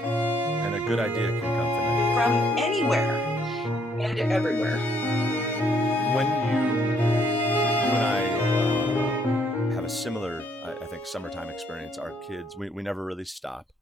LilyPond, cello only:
\new Staff \with { instrumentName = "Cello" } { \time 5/8 \key bes \minor \tempo 4 = 108 f'4. aes'4 | f'2 aes'8~ | aes'4 f'4 r8 | ees'2~ ees'8~ |
ees'4. ees'4 | aes'2 f'8~ | f'4 ees'8 c'4 | r2 r8 |
r2 r8 | }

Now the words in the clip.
And a good idea can come from anywhere. from anywhere and everywhere. when you you and I uh, have a similar, I I think, summertime experience. Our kids, we, we never really stop.